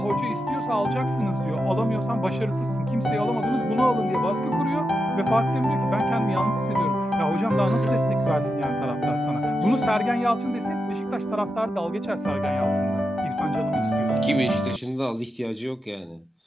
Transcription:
Already playing: C3 G3 C4 E4 G5 A5 C6
0.10 D3 B5
0.29 F4
0.47 D4 A5
0.66 B3
0.85 C3 G5
1.02 E4
1.21 G3
1.40 C4
1.58 C3 E5
1.77 E4
1.94 G3
2.12 C4
2.30 C3
2.50 E4
2.69 G3
2.87 C4
3.05 D3 F#5
3.24 F#4
3.43 A3 G5
3.60 C4
3.78 D3 F#5
3.97 F#4
4.14 A3 B5
4.34 C4
4.52 E3 A5
4.72 E4
4.89 G3 G5
5.08 B3
5.26 C3 G5
5.47 E4
5.64 G3 A5
5.82 C4
6.00 C3 G5
6.18 E4
6.37 G3 C6
6.56 C4
6.75 G3 B5
6.94 G4
7.12 G3 G5
7.31 D4
7.50 C3 C5
7.70 E4
7.87 C4 E5
8.07 G3
8.26 D3 D5
8.44 G4
8.63 B3 G5
8.82 D4
9.02 D3 F#5
9.24 D4
9.43 A3 F#5
9.63 C4
9.82 G3 F#5
10.04 G4
10.24 B3
10.45 D4
10.65 G3 G5
10.88 G4
11.06 B3
11.26 D4
11.46 G3
11.65 G4
11.85 B3
12.05 D4
12.25 G2 D5
12.43 F#5
12.62 G3 B3 D4 E5
12.99 D5
13.18 F#5
13.38 G3 B3 D4 G5
13.55 E5
13.73 A2 F#5
13.92 D5
14.09 D3 C4 D4 E5
14.48 G2 D5

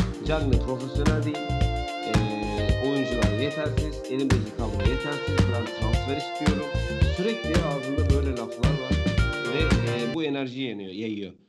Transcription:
Already playing: D4 F4 G4 A#4
0.00 A#1
0.14 closed hi-hat
0.25 G#1, open hi-hat
0.41 A1, closed hi-hat
0.52 A#1 D4 F4 A4 C5, kick, closed hi-hat
0.68 closed hi-hat
0.80 closed hi-hat
0.95 A#1, closed hi-hat
1.06 A#2, kick, snare, clap
1.22 closed hi-hat
1.35 F5, closed hi-hat
1.49 C2, closed hi-hat
1.61 A#1, kick, closed hi-hat
1.76 closed hi-hat
1.88 closed hi-hat
2.03 closed hi-hat
2.14 A#2 G#5, kick, snare, clap
2.30 closed hi-hat
2.42 G#1 D#4 G4 A#4 C5, open hi-hat
2.57 G1 D#5, closed hi-hat
2.69 G#1, kick, closed hi-hat
2.84 closed hi-hat
2.96 closed hi-hat
3.11 G#1, closed hi-hat
3.23 G#2, kick, snare, clap
3.39 closed hi-hat
3.51 closed hi-hat
3.65 A#1, closed hi-hat
3.77 G#1, kick, closed hi-hat
3.93 closed hi-hat
4.04 closed hi-hat
4.19 closed hi-hat
4.31 G#2, kick, snare, clap
4.46 closed hi-hat
4.57 G1 F4 A#4 C5 A5, open hi-hat
4.73 F#1, closed hi-hat
4.80 C5
4.85 G1 A#4, kick, closed hi-hat
5.00 closed hi-hat
5.12 closed hi-hat
5.27 G1, closed hi-hat
5.38 G2, kick, snare, clap
5.54 closed hi-hat
5.67 D5, closed hi-hat
5.81 A#1, closed hi-hat
5.93 G1 F5, kick, closed hi-hat
6.08 closed hi-hat
6.20 closed hi-hat
6.35 closed hi-hat
6.47 G2 C5, kick, snare, clap
6.62 closed hi-hat
6.74 A#1, open hi-hat
6.90 D2, closed hi-hat
7.01 D#2 F4 G4 A#4 D5, kick, closed hi-hat
7.17 closed hi-hat
7.29 closed hi-hat
7.44 D#2, closed hi-hat
7.55 D#3, kick, snare, clap
7.71 closed hi-hat
7.83 closed hi-hat
7.98 F2, closed hi-hat
8.10 D#2, kick, closed hi-hat
8.25 closed hi-hat
8.37 closed hi-hat
8.52 closed hi-hat
8.64 D#3 D5, kick, snare, clap
8.90 D#2, snare
9.06 A1, snare
9.17 A#1 D3 A#3 C4 F4 G4 A#4 C5 D5, kick, closed hi-hat
9.33 A#4, closed hi-hat
9.45 G3 A#3 F4 A#4, closed hi-hat
9.60 A#1 G3 C4 F4 C5, closed hi-hat
9.71 A#2 G3 A#3 F4 A#4 C5, kick, snare, clap
9.87 G3 C4 F4 C5 D5, closed hi-hat
9.99 closed hi-hat

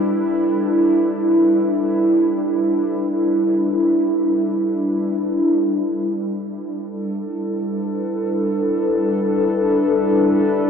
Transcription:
Already playing: G3 D4 E4 A4 B4
5.62 G3
6.38 D4
6.54 A4
6.78 E4
7.52 B4

